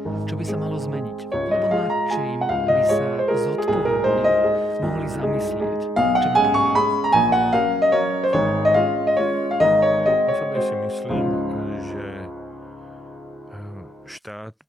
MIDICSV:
0, 0, Header, 1, 2, 480
1, 0, Start_track
1, 0, Key_signature, -5, "major"
1, 0, Tempo, 426439
1, 52, Time_signature, 3, 2, 24, 8
1, 1495, Tempo, 397614
1, 2455, Tempo, 384369
1, 7735, Tempo, 393185
1, 9655, Tempo, 413223
1, 11095, Tempo, 446429
1, 12055, Tempo, 502092
1, 12535, Tempo, 540054
1, 13975, Tempo, 516351
1, 15837, End_track
2, 0, Start_track
2, 0, Title_t, "Upright piano"
2, 0, Program_c, 0, 0
2, 0, Note_on_c, 0, 75, 76
2, 60, Note_on_c, 0, 32, 42
2, 64, Note_on_c, 0, 44, 49
2, 280, Control_c, 0, 64, 127
2, 515, Note_off_c, 0, 32, 0
2, 517, Note_off_c, 0, 44, 0
2, 534, Note_on_c, 0, 56, 37
2, 538, Note_on_c, 0, 60, 36
2, 551, Note_on_c, 0, 68, 43
2, 984, Note_off_c, 0, 56, 0
2, 986, Note_off_c, 0, 60, 0
2, 992, Note_off_c, 0, 68, 0
2, 1039, Control_c, 0, 64, 0
2, 1040, Note_on_c, 0, 56, 38
2, 1045, Note_on_c, 0, 60, 36
2, 1046, Note_on_c, 0, 68, 39
2, 1268, Note_off_c, 0, 75, 0
2, 1457, Note_off_c, 0, 56, 0
2, 1460, Note_off_c, 0, 60, 0
2, 1461, Note_off_c, 0, 68, 0
2, 1482, Note_on_c, 0, 73, 89
2, 1495, Note_on_c, 0, 25, 48
2, 1502, Note_on_c, 0, 37, 53
2, 1716, Note_on_c, 0, 75, 80
2, 1728, Note_off_c, 0, 73, 0
2, 1735, Control_c, 0, 64, 127
2, 1957, Note_on_c, 0, 77, 87
2, 1961, Note_off_c, 0, 25, 0
2, 1961, Note_on_c, 0, 56, 41
2, 1964, Note_off_c, 0, 37, 0
2, 1966, Note_off_c, 0, 75, 0
2, 1969, Note_on_c, 0, 65, 41
2, 1969, Note_on_c, 0, 68, 44
2, 1986, Control_c, 0, 64, 0
2, 2182, Note_on_c, 0, 82, 85
2, 2205, Note_off_c, 0, 77, 0
2, 2399, Note_off_c, 0, 56, 0
2, 2404, Note_off_c, 0, 65, 0
2, 2404, Note_off_c, 0, 68, 0
2, 2433, Note_on_c, 0, 80, 72
2, 2439, Note_off_c, 0, 82, 0
2, 2445, Note_on_c, 0, 56, 40
2, 2445, Note_on_c, 0, 65, 41
2, 2454, Note_on_c, 0, 68, 44
2, 2813, Note_off_c, 0, 80, 0
2, 2817, Note_on_c, 0, 78, 79
2, 2888, Note_off_c, 0, 65, 0
2, 2889, Note_off_c, 0, 56, 0
2, 2894, Note_off_c, 0, 68, 0
2, 2912, Note_on_c, 0, 77, 93
2, 2922, Note_on_c, 0, 37, 54
2, 2931, Note_on_c, 0, 25, 49
2, 2939, Note_off_c, 0, 78, 0
2, 3153, Note_on_c, 0, 75, 90
2, 3161, Control_c, 0, 64, 127
2, 3164, Note_off_c, 0, 77, 0
2, 3396, Note_off_c, 0, 37, 0
2, 3400, Note_off_c, 0, 25, 0
2, 3408, Note_off_c, 0, 75, 0
2, 3413, Note_on_c, 0, 73, 86
2, 3426, Note_on_c, 0, 56, 42
2, 3426, Note_on_c, 0, 65, 43
2, 3434, Control_c, 0, 64, 0
2, 3435, Note_on_c, 0, 68, 47
2, 3784, Note_on_c, 0, 72, 76
2, 3787, Note_off_c, 0, 73, 0
2, 3868, Note_off_c, 0, 56, 0
2, 3868, Note_off_c, 0, 65, 0
2, 3873, Note_off_c, 0, 68, 0
2, 3899, Note_on_c, 0, 70, 83
2, 3911, Note_off_c, 0, 72, 0
2, 3912, Note_on_c, 0, 56, 46
2, 3914, Note_on_c, 0, 65, 44
2, 3923, Note_on_c, 0, 68, 51
2, 4259, Note_off_c, 0, 68, 0
2, 4269, Note_off_c, 0, 70, 0
2, 4278, Note_on_c, 0, 68, 76
2, 4343, Note_off_c, 0, 56, 0
2, 4344, Note_off_c, 0, 65, 0
2, 4378, Note_off_c, 0, 68, 0
2, 4397, Note_on_c, 0, 68, 93
2, 4405, Note_on_c, 0, 36, 58
2, 4407, Note_on_c, 0, 24, 54
2, 4613, Note_on_c, 0, 70, 94
2, 4626, Note_off_c, 0, 68, 0
2, 4638, Control_c, 0, 64, 127
2, 4848, Note_on_c, 0, 72, 97
2, 4855, Note_off_c, 0, 36, 0
2, 4856, Note_off_c, 0, 24, 0
2, 4857, Note_off_c, 0, 70, 0
2, 4865, Note_on_c, 0, 56, 47
2, 4865, Note_on_c, 0, 68, 47
2, 4867, Note_on_c, 0, 63, 46
2, 5098, Note_off_c, 0, 72, 0
2, 5102, Note_on_c, 0, 75, 98
2, 5302, Note_off_c, 0, 56, 0
2, 5302, Note_off_c, 0, 68, 0
2, 5303, Note_off_c, 0, 63, 0
2, 5339, Note_on_c, 0, 56, 47
2, 5351, Note_on_c, 0, 68, 51
2, 5353, Note_on_c, 0, 63, 48
2, 5366, Control_c, 0, 64, 0
2, 5772, Note_off_c, 0, 56, 0
2, 5778, Note_off_c, 0, 68, 0
2, 5780, Note_off_c, 0, 63, 0
2, 5827, Note_on_c, 0, 36, 61
2, 5830, Note_on_c, 0, 24, 56
2, 6059, Control_c, 0, 64, 127
2, 6291, Note_off_c, 0, 36, 0
2, 6293, Note_off_c, 0, 24, 0
2, 6329, Note_on_c, 0, 63, 51
2, 6332, Note_on_c, 0, 68, 52
2, 6333, Note_on_c, 0, 56, 50
2, 6757, Note_off_c, 0, 63, 0
2, 6759, Note_off_c, 0, 56, 0
2, 6759, Note_off_c, 0, 68, 0
2, 6797, Note_on_c, 0, 56, 53
2, 6802, Control_c, 0, 64, 0
2, 6802, Note_on_c, 0, 63, 53
2, 6811, Note_on_c, 0, 68, 58
2, 7220, Note_off_c, 0, 56, 0
2, 7223, Note_off_c, 0, 63, 0
2, 7228, Note_off_c, 0, 68, 0
2, 7250, Note_on_c, 0, 77, 118
2, 7254, Note_on_c, 0, 47, 61
2, 7256, Note_on_c, 0, 35, 65
2, 7264, Note_off_c, 0, 75, 0
2, 7486, Note_on_c, 0, 78, 109
2, 7490, Note_off_c, 0, 77, 0
2, 7507, Control_c, 0, 64, 127
2, 7715, Note_off_c, 0, 47, 0
2, 7716, Note_off_c, 0, 35, 0
2, 7730, Note_off_c, 0, 78, 0
2, 7734, Note_on_c, 0, 80, 121
2, 7745, Note_on_c, 0, 56, 53
2, 7746, Note_on_c, 0, 61, 53
2, 7753, Note_on_c, 0, 68, 53
2, 7968, Note_on_c, 0, 85, 112
2, 7976, Note_off_c, 0, 80, 0
2, 8180, Note_off_c, 0, 56, 0
2, 8180, Note_off_c, 0, 61, 0
2, 8184, Note_off_c, 0, 68, 0
2, 8219, Note_off_c, 0, 85, 0
2, 8225, Note_on_c, 0, 83, 115
2, 8228, Note_on_c, 0, 56, 52
2, 8233, Note_on_c, 0, 68, 57
2, 8235, Control_c, 0, 64, 0
2, 8236, Note_on_c, 0, 61, 50
2, 8576, Note_on_c, 0, 82, 97
2, 8586, Note_off_c, 0, 83, 0
2, 8657, Note_off_c, 0, 56, 0
2, 8660, Note_off_c, 0, 68, 0
2, 8661, Note_off_c, 0, 61, 0
2, 8679, Note_on_c, 0, 80, 120
2, 8691, Note_on_c, 0, 34, 72
2, 8695, Note_on_c, 0, 46, 61
2, 8697, Note_off_c, 0, 82, 0
2, 8921, Note_on_c, 0, 78, 109
2, 8923, Note_off_c, 0, 80, 0
2, 8928, Control_c, 0, 64, 127
2, 9150, Note_off_c, 0, 34, 0
2, 9152, Note_off_c, 0, 46, 0
2, 9162, Note_off_c, 0, 78, 0
2, 9169, Note_on_c, 0, 77, 111
2, 9177, Note_on_c, 0, 54, 51
2, 9184, Control_c, 0, 64, 0
2, 9184, Note_on_c, 0, 61, 51
2, 9184, Note_on_c, 0, 70, 58
2, 9526, Note_on_c, 0, 75, 99
2, 9532, Note_off_c, 0, 77, 0
2, 9612, Note_off_c, 0, 54, 0
2, 9615, Note_off_c, 0, 61, 0
2, 9615, Note_off_c, 0, 70, 0
2, 9651, Note_on_c, 0, 73, 105
2, 9654, Note_off_c, 0, 75, 0
2, 9658, Note_on_c, 0, 54, 55
2, 9664, Note_on_c, 0, 61, 51
2, 9666, Note_on_c, 0, 70, 60
2, 10014, Note_off_c, 0, 73, 0
2, 10017, Note_on_c, 0, 72, 94
2, 10089, Note_off_c, 0, 54, 0
2, 10092, Note_off_c, 0, 61, 0
2, 10093, Note_off_c, 0, 70, 0
2, 10125, Note_on_c, 0, 73, 104
2, 10135, Note_off_c, 0, 72, 0
2, 10141, Note_on_c, 0, 32, 69
2, 10142, Note_on_c, 0, 44, 62
2, 10332, Control_c, 0, 64, 127
2, 10481, Note_off_c, 0, 73, 0
2, 10498, Note_on_c, 0, 75, 99
2, 10594, Note_off_c, 0, 32, 0
2, 10595, Note_off_c, 0, 44, 0
2, 10607, Note_on_c, 0, 77, 103
2, 10611, Note_off_c, 0, 75, 0
2, 10616, Note_on_c, 0, 56, 51
2, 10617, Control_c, 0, 64, 0
2, 10628, Note_on_c, 0, 65, 55
2, 10629, Note_on_c, 0, 61, 50
2, 10971, Note_off_c, 0, 77, 0
2, 10987, Note_on_c, 0, 75, 96
2, 11055, Note_off_c, 0, 56, 0
2, 11061, Note_off_c, 0, 61, 0
2, 11061, Note_off_c, 0, 65, 0
2, 11098, Note_on_c, 0, 73, 97
2, 11104, Note_off_c, 0, 75, 0
2, 11110, Note_on_c, 0, 61, 48
2, 11113, Note_on_c, 0, 65, 54
2, 11114, Note_on_c, 0, 56, 48
2, 11450, Note_off_c, 0, 73, 0
2, 11466, Note_on_c, 0, 77, 91
2, 11531, Note_off_c, 0, 61, 0
2, 11533, Note_off_c, 0, 56, 0
2, 11533, Note_off_c, 0, 65, 0
2, 11566, Note_on_c, 0, 75, 113
2, 11571, Note_on_c, 0, 32, 62
2, 11575, Note_off_c, 0, 77, 0
2, 11582, Note_on_c, 0, 44, 59
2, 11794, Control_c, 0, 64, 127
2, 11804, Note_on_c, 0, 73, 97
2, 11806, Note_off_c, 0, 75, 0
2, 12044, Note_off_c, 0, 32, 0
2, 12050, Note_off_c, 0, 44, 0
2, 12055, Note_off_c, 0, 73, 0
2, 12056, Note_on_c, 0, 75, 94
2, 12062, Note_on_c, 0, 56, 45
2, 12062, Note_on_c, 0, 60, 46
2, 12068, Note_on_c, 0, 66, 49
2, 12074, Control_c, 0, 64, 0
2, 12272, Note_on_c, 0, 73, 89
2, 12289, Note_off_c, 0, 75, 0
2, 12501, Note_off_c, 0, 56, 0
2, 12501, Note_off_c, 0, 60, 0
2, 12503, Note_off_c, 0, 66, 0
2, 12527, Note_on_c, 0, 72, 78
2, 12528, Note_off_c, 0, 73, 0
2, 12529, Note_on_c, 0, 56, 47
2, 12536, Note_on_c, 0, 60, 45
2, 12545, Note_on_c, 0, 66, 48
2, 12995, Note_off_c, 0, 56, 0
2, 12998, Note_off_c, 0, 60, 0
2, 13002, Note_off_c, 0, 66, 0
2, 13009, Note_on_c, 0, 37, 58
2, 13017, Note_on_c, 0, 53, 51
2, 13020, Note_on_c, 0, 44, 46
2, 13020, Note_on_c, 0, 77, 69
2, 13024, Note_on_c, 0, 56, 49
2, 13026, Note_on_c, 0, 61, 51
2, 13026, Note_on_c, 0, 65, 50
2, 13029, Note_off_c, 0, 72, 0
2, 13228, Control_c, 0, 64, 127
2, 15827, Note_off_c, 0, 37, 0
2, 15835, Note_off_c, 0, 53, 0
2, 15837, Note_off_c, 0, 44, 0
2, 15837, Note_off_c, 0, 56, 0
2, 15837, Note_off_c, 0, 61, 0
2, 15837, Note_off_c, 0, 65, 0
2, 15837, Note_off_c, 0, 77, 0
2, 15837, End_track
0, 0, End_of_file